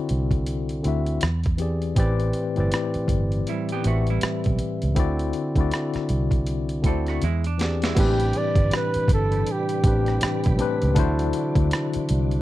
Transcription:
Already playing: D3 C4 E4 F#4 A4 D5
0.09 C2, closed hi-hat
0.31 kick, closed hi-hat
0.46 closed hi-hat
0.69 closed hi-hat
0.83 D2 D3 C4 E4 F#4, closed hi-hat
0.88 E5
1.06 closed hi-hat
1.21 E2, cross-stick, closed hi-hat
1.44 kick, closed hi-hat
1.57 E3 C4 G4 G#4, closed hi-hat
1.62 D5
1.82 closed hi-hat
1.95 A1 A2 E3 C4 G4 B4, kick, closed hi-hat
2.00 D5
2.20 closed hi-hat
2.33 closed hi-hat
2.55 G1 A2 E3 C4 G4, closed hi-hat
2.59 B4 D5
2.72 cross-stick, closed hi-hat
2.94 muted fingered electric bass stroke, closed hi-hat
3.08 G1, kick, closed hi-hat
3.32 closed hi-hat
3.47 G3 E4, closed hi-hat
3.69 G4, closed hi-hat
3.73 B3
3.82 A1 A2 E3 C4 G4, closed hi-hat
3.86 A3 F#4 B4 E5
4.07 G3 E4, closed hi-hat
4.21 muted fingered electric bass stroke, cross-stick, closed hi-hat
4.44 B1, kick, closed hi-hat
4.59 closed hi-hat
4.82 C#2, closed hi-hat
4.95 D2 D3 C4 E4 F#4, kick, closed hi-hat
5.00 D5
5.19 closed hi-hat
5.33 closed hi-hat
5.56 D2 D3 C4 E4 F#4, kick, closed hi-hat
5.61 D5
5.71 cross-stick, closed hi-hat
5.94 muted fingered electric bass stroke, cross-stick, closed hi-hat
6.09 C2, closed hi-hat
6.31 kick, closed hi-hat
6.47 closed hi-hat
6.69 closed hi-hat
6.82 D2 D3 C4 E4 F#4 A4, kick, closed hi-hat
6.87 C4 D5
7.07 A3 F#4, cross-stick, closed hi-hat
7.22 E2 G#3 E4, closed hi-hat
7.44 D4, closed hi-hat
7.58 E3 C4 G4 G#4, snare, closed hi-hat
7.63 D5
7.82 G#3 E4, snare, closed hi-hat
7.94 A1 A2 C3 E3 G3 B3 D4 F#4 B4, kick, closed hi-hat, crash
7.99 G4 B4
8.04 C4
8.20 closed hi-hat
8.33 closed hi-hat
8.38 D5
8.56 G1, kick, closed hi-hat
8.71 cross-stick, closed hi-hat
8.76 B4
8.94 muted fingered electric bass stroke, closed hi-hat
9.08 G1, kick, closed hi-hat
9.14 A4
9.32 closed hi-hat
9.47 closed hi-hat
9.52 G4
9.69 closed hi-hat
9.82 A1 A2 E3 C4 D4 G4, kick, closed hi-hat
9.87 B4
10.06 cross-stick, closed hi-hat
10.21 muted fingered electric bass stroke, cross-stick, closed hi-hat
10.44 B1, kick, closed hi-hat
10.57 A2 E3 C4 D4 G4, closed hi-hat
10.62 B4
10.82 C#2, closed hi-hat
10.94 D2 D3 E3 F#3 D4 E4 F#4, kick, closed hi-hat
10.99 C5
11.19 closed hi-hat
11.33 closed hi-hat
11.55 D2, kick, closed hi-hat
11.71 cross-stick, closed hi-hat
11.94 muted fingered electric bass stroke, closed hi-hat
12.09 C2, closed hi-hat
12.31 closed hi-hat

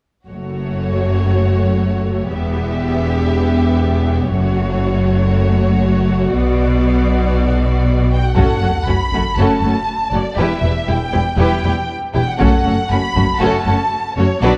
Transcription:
0.27 F#1 F#2 A3 F#4 C#5
2.31 E1 E2 B3 G4 E5
4.33 F#1 F#2 A3 F#4 C#5
6.34 B1 B2 B3 D5
8.12 G5
8.26 F#5
8.36 F#1 F#2 A3 C#4 F#4 A4 F#5, taiko, sub drop
8.61 F#1 F#2 A3 C#4 F#4 A4
8.87 F#1 F#2 A3 C#4 F#4 B5
9.12 F#1 F#2 A3 C#4 F#4 A4
9.37 F#1 F#2 A3 C#4 F#4 A4 A5
9.61 F#1 F#2 A3 C#4 F#4 A4
10.12 F#1 F#2 A3 C#4 F#4 A4 D5
10.37 E1 E2 G3 E4 G4 B4 E5
10.63 E1 E2 G3 E4 G4 B4
10.87 E1 E2 G3 E4 G4 G5
11.12 E1 E2 G3 E4 G4 B4
11.37 E1 E2 G3 E4 G4 B4 G5
11.63 E1 E2 G3 E4 G4 B4
12.13 E1 E2 G3 E4 G4 B4 G5
12.30 F#5
12.39 F#1 F#2 A3 C#4 F#4 A4 F#5, taiko
12.65 F#1 F#2 A3 C#4 F#4 A4
12.90 F#1 F#2 A3 C#4 F#4 B5
13.15 F#1 F#2 A3 C#4 F#4 A4, taiko
13.40 F#1 F#2 A3 C#4 F#4 A4 A5
13.66 F#1 F#2 A3 C#4 F#4 A4
14.17 F#1 F#2 A3 C#4 F#4 A4 C#5
14.42 B1 B2 F#3 D4 F#4 B4 D5

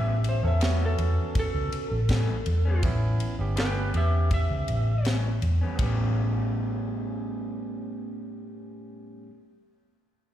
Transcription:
Already playing: A1 A2 G3 B3 C#4 G4 E5
0.24 ride
0.29 C5
0.43 E2 B3 C#4 A4
0.47 E5
0.60 A2 G3 B3 C#4 F#4, snare, ride
0.85 A4
0.98 E2, ride
1.35 muted fingered electric bass stroke, kick, ride
1.39 A4
1.54 C#2
1.72 muted fingered electric bass stroke, ride
1.91 A1
2.09 A2 G3 B3 C#4, kick, snare, ride
2.46 E2, ride
2.65 G3 B3 C#4
2.83 A1 B3 C#4 E4, kick, ride
3.20 ride
3.39 G1 B3 C#4 G4
3.56 A2 G3 B3 C#4 G4 B4, snare, ride
3.60 G5
3.94 E2 G4 E5, ride
4.31 E5, kick, ride
4.50 C#2
4.68 A1, ride
5.05 A2 G3 B3 C#4, snare, ride
5.42 E2, ride
5.61 G3 B3 C#4
5.75 A1 A2 B3 C#4, kick, ride bell
5.81 G3 B3 G4
5.85 C#4

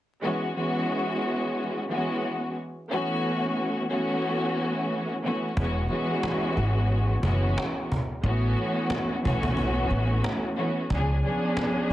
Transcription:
0.21 E3 G#3 B3 C#4 F#4
0.55 E3 G#3 B3 C#4 F#4
1.89 E3 G#3 B3 C#4 F#4
2.89 E3 A3 B3 C#4 F#4
3.89 E3 A3 B3 C#4 F#4
5.23 E3 A3 B3 C#4 F#4
5.55 E1 E3 G#3 B3 C#4 F#4, cajon bass
5.89 E3 G#3 B3 C#4 F#4, cajon slap
6.23 cajon slap
6.57 G#1
6.91 cajon slap
7.22 F#1 E3 G#3 B3 C#4 F#4, cajon bass
7.58 cajon slap
7.92 cajon bass
8.23 A1 E3 A3 B3 C#4 F#4, cajon slap
8.57 cajon slap
8.90 cajon slap
9.22 B1 E3 A3 B3 C#4 F#4, cajon bass
9.43 cajon bass
9.57 cajon bass
9.90 A1, cajon slap
10.24 cajon slap
10.56 E3 A3 B3 C#4 F#4, cajon slap
10.89 C#2 F3 B3 C#4 D4 G#4, cajon bass
11.23 F3 B3 C#4 D4 G#4, cajon slap
11.57 cajon slap

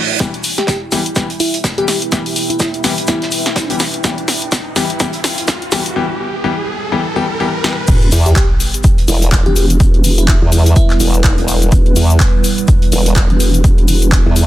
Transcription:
Already playing: A3 E4 F#4 D5 F#5, reverse cymbal
0.20 E3 G3 B3 E4 G4 E5, kick, snare, closed hi-hat, riser, shaker
0.34 closed hi-hat
0.43 open hi-hat, shaker
0.49 B4
0.58 G4, snare, closed hi-hat
0.67 kick, snare, closed hi-hat, shaker
0.75 G5
0.92 E3 G3 B3 G4, snare, open hi-hat, shaker
1.06 closed hi-hat
1.16 E3 G3 B3 G4, kick, snare, closed hi-hat, shaker
1.30 closed hi-hat
1.40 E4, open hi-hat, shaker
1.54 closed hi-hat
1.64 kick, snare, closed hi-hat, shaker
1.78 E3 G3 B3 G4, closed hi-hat
1.88 snare, open hi-hat, shaker
2.02 closed hi-hat
2.12 E3 G3 B3 G4, kick, snare, closed hi-hat, shaker
2.26 open hi-hat
2.36 open hi-hat, shaker
2.50 E4, closed hi-hat
2.60 E4, kick, snare, closed hi-hat, shaker
2.74 closed hi-hat
2.84 E3 G3 B3 G4, snare, open hi-hat, shaker
2.98 closed hi-hat
3.07 E3 G3 B3 E4 G4, kick, snare, closed hi-hat, shaker
3.22 snare, closed hi-hat
3.31 open hi-hat, shaker
3.46 snare, closed hi-hat
3.56 kick, snare, closed hi-hat, shaker
3.70 E3 G3 B3 G4, closed hi-hat
3.80 snare, open hi-hat, shaker
3.94 closed hi-hat
4.04 E3 G3 B3 G4, kick, snare, closed hi-hat, shaker
4.18 closed hi-hat
4.28 snare, open hi-hat, shaker
4.42 closed hi-hat
4.52 kick, snare, closed hi-hat, shaker
4.76 E3 G3 B3 G4, snare, open hi-hat, shaker
4.90 closed hi-hat
5.00 E3 G3 B3 G4, kick, snare, closed hi-hat, shaker
5.13 closed hi-hat
5.24 snare, open hi-hat, shaker
5.38 closed hi-hat
5.48 kick, snare, closed hi-hat, shaker
5.62 closed hi-hat
5.72 E3 G3 B3 G4, snare, open hi-hat, shaker
5.86 closed hi-hat
5.96 E3 G3 B3 G4
6.44 E3 G3 B3 G4
6.92 E3 G3 B3 G4
7.16 E3 G3 B3 G4
7.40 E3 G3 B3 G4
7.64 E3 G3 B3 G4, snare
7.88 E1 G3 B3 E4 B4, kick, closed hi-hat, crash, sub drop, shaker
8.02 closed hi-hat
8.11 E2, open hi-hat, shaker
8.26 G4, closed hi-hat, shaker
8.36 kick, snare, clap, closed hi-hat, shaker
8.60 open hi-hat, shaker
8.74 closed hi-hat, shaker
8.84 kick, closed hi-hat, shaker
8.98 closed hi-hat
9.08 E1 E4, open hi-hat, shaker
9.22 closed hi-hat, shaker
9.32 kick, snare, clap, closed hi-hat, shaker
9.46 E1 G4, closed hi-hat
9.56 G4, open hi-hat, shaker
9.70 closed hi-hat, shaker
9.80 E1, kick, closed hi-hat, shaker
9.94 closed hi-hat
10.04 E1, open hi-hat, shaker
10.18 E4, closed hi-hat, shaker
10.28 E4, kick, snare, clap, closed hi-hat, shaker
10.42 E2
10.52 open hi-hat, shaker
10.66 closed hi-hat, shaker
10.76 E4, kick, closed hi-hat, shaker
10.90 snare, clap, closed hi-hat
11.00 E1, open hi-hat, shaker
11.14 closed hi-hat, shaker
11.24 E1, kick, snare, clap, closed hi-hat, shaker
11.38 E1, closed hi-hat
11.48 open hi-hat, shaker
11.62 closed hi-hat, shaker
11.72 E1, kick, closed hi-hat, shaker
11.86 closed hi-hat
11.96 E2, open hi-hat, shaker
12.10 closed hi-hat, shaker
12.20 kick, snare, clap, closed hi-hat, shaker
12.44 open hi-hat, shaker
12.58 closed hi-hat, shaker
12.68 kick, closed hi-hat, shaker
12.82 closed hi-hat
12.92 E1, open hi-hat, shaker
13.06 closed hi-hat, shaker
13.16 kick, snare, clap, closed hi-hat, shaker
13.30 E1, closed hi-hat
13.40 open hi-hat, shaker
13.54 closed hi-hat, shaker
13.64 E1, kick, closed hi-hat, shaker
13.78 closed hi-hat
13.88 E1, open hi-hat, shaker
14.02 closed hi-hat, shaker
14.12 kick, snare, clap, closed hi-hat, shaker
14.26 E2
14.36 open hi-hat, shaker

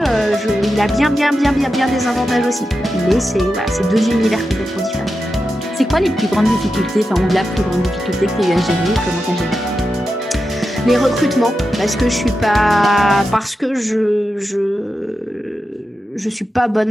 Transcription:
Already playing: A5 C#6
0.05 C#2 B3 E4 G#4 B4 C#5, kick, crash
0.21 closed hi-hat
0.32 E5, muted clean electric guitar stroke, closed hi-hat
0.47 B1 B3 E4 G#4 B4 C#5, closed hi-hat
0.61 C#2, muted clean electric guitar stroke, snare
0.76 E4 G#4 B4, closed hi-hat
0.88 B1 B3 E4 G#4 C#5 E5, muted clean electric guitar stroke, kick, closed hi-hat
1.04 muted clean electric guitar stroke, closed hi-hat
1.17 muted clean electric guitar stroke, closed hi-hat
1.32 E4 G#4 B4, closed hi-hat
1.44 E2 E4 G#4 B4, kick, closed hi-hat
1.59 B3 E4 G#4 C#5, muted clean electric guitar stroke, closed hi-hat
1.72 F#5, muted clean electric guitar stroke, snare
1.86 D2 B3 E4 G#4 B4 E5, closed hi-hat
1.99 E2 B3 D4 E4 G#4 B4 C#5, open hi-hat
2.07 D5
2.15 D2, muted clean electric guitar stroke, snare, closed hi-hat
2.27 E2 D4 G#4 B4 G#5, closed hi-hat
2.43 closed hi-hat
2.56 muted clean electric guitar stroke, closed hi-hat
2.71 C#2 B3 D4 E4 G#4 B4 D5, kick, closed hi-hat
2.83 D2 E5, muted clean electric guitar stroke, snare
2.98 D4 G#4 B4, closed hi-hat
3.11 B1 B3 E4 G4 D5, muted clean electric guitar stroke, kick, closed hi-hat
3.20 G#4
3.27 muted clean electric guitar stroke, closed hi-hat
3.39 D5, muted clean electric guitar stroke, kick, closed hi-hat
3.54 D4 G#4 B4, closed hi-hat
3.67 E2 D4 G#4 B4, kick, closed hi-hat
3.82 B3 E4 G#4 D5, muted clean electric guitar stroke, closed hi-hat
3.95 muted clean electric guitar stroke, snare
4.10 D2 B3 D4 E4 G#4 B4, closed hi-hat
4.23 F#2 A3 E4 F#4 B4 C#5, open hi-hat
4.29 B3
4.37 E2, muted clean electric guitar stroke, snare, closed hi-hat
4.51 F#2 F#3 E4 F#4 B4, kick, closed hi-hat
4.66 snare, closed hi-hat
4.78 E5, muted clean electric guitar stroke, closed hi-hat
4.93 C#2 B3 E4 F#4 B4 C#5, closed hi-hat
5.06 E2, muted clean electric guitar stroke, snare
5.21 E4 F#4 B4, closed hi-hat
5.33 C#2 A#3 E4 F#4 E5, muted clean electric guitar stroke, kick, closed hi-hat
5.41 B3
5.49 muted clean electric guitar stroke, closed hi-hat
5.62 E4 F#4 B4, closed hi-hat
5.77 muted clean electric guitar stroke, closed hi-hat
5.90 F#2, muted clean electric guitar stroke, kick, closed hi-hat
6.05 B3 E4 F#4 B4, closed hi-hat
6.17 F#5, muted clean electric guitar stroke, snare
6.32 E2 B3 E4 F#4 B4 C#5, closed hi-hat
6.45 F#1 E4 F#4 B4 B5, open hi-hat
6.61 G#1, muted clean electric guitar stroke, snare, closed hi-hat
6.73 A1 A3 B3 C#4 F#4 A4 B4 C#5, closed hi-hat
6.89 closed hi-hat
7.01 muted clean electric guitar stroke, closed hi-hat
7.16 G#1 B3 C#4 F#4 A4 B4 C#5, kick, closed hi-hat
7.29 A1, muted clean electric guitar stroke, snare
7.44 C#4 F#4 B4, closed hi-hat
7.56 F#1 B3 F#4 A4 B4, muted clean electric guitar stroke, kick, closed hi-hat
7.63 C#5
7.71 muted clean electric guitar stroke, closed hi-hat
7.85 E4 B4 C#5 E5, muted clean electric guitar stroke, kick, closed hi-hat
7.99 C#4 F#4 B4, closed hi-hat
8.12 B1 C#4 F#4 B4, closed hi-hat
8.26 B3 E4 F#4 A4 B4 C#5 E5, muted clean electric guitar stroke, closed hi-hat
8.40 G#5, muted clean electric guitar stroke, snare
8.54 A1 B3 C#4 F#4 A4 B4, snare
8.67 G#1 C#4 E4 F#4 B4 C#5 E5 F#5, snare
8.83 A1, muted clean electric guitar stroke, snare
8.95 B1 A3 B3 D4 F#4 A4 B4 D5 A5, kick, crash
9.11 closed hi-hat
9.24 muted clean electric guitar stroke, closed hi-hat
9.37 A1 B3 D4 F#4 A4 B4 D5, closed hi-hat
9.51 C#2 F#5, muted clean electric guitar stroke, snare
9.65 D4 A4 B4, closed hi-hat
9.78 B1 B3 F#4 A4 D5, kick, closed hi-hat
9.93 muted clean electric guitar stroke, closed hi-hat
10.06 E5, muted clean electric guitar stroke, closed hi-hat
10.20 D4 A4 B4, closed hi-hat
10.33 D2 D4 A4 B4, kick, closed hi-hat
10.48 muted clean electric guitar stroke, snare, closed hi-hat
10.61 muted clean electric guitar stroke, snare
10.75 C#2 B3 D4 F#4 A4 B4 E5, closed hi-hat
10.87 B1 E3 A3 D4 E4 F#4 A4 D5, open hi-hat
11.04 A1, muted clean electric guitar stroke, snare, closed hi-hat
11.16 B1 D4 F#4 A4 C#5, closed hi-hat
11.32 closed hi-hat
11.44 B4, muted clean electric guitar stroke, closed hi-hat
11.58 A1 A3 D4 E4 F#4 G#4 A4, kick, closed hi-hat
11.72 C#2, muted clean electric guitar stroke, snare
11.87 D4 F#4 A4, closed hi-hat
11.98 B1 A3 E4 F#4 D5, muted clean electric guitar stroke, kick, closed hi-hat
12.15 muted clean electric guitar stroke, closed hi-hat
12.28 muted clean electric guitar stroke, kick, closed hi-hat
12.42 D4 F#4 A4, closed hi-hat
12.54 E2 D4 F#4 A4, kick, closed hi-hat
12.70 muted clean electric guitar stroke, snare, closed hi-hat
12.82 F#5, muted clean electric guitar stroke, snare
12.96 D2 A3 D4 E4 F#4 A4 D5, closed hi-hat
13.09 C#2 C#3 F3 B3 E4 F4 A4 C#5 F5, open hi-hat
13.16 F4
13.24 B1, muted clean electric guitar stroke, closed hi-hat

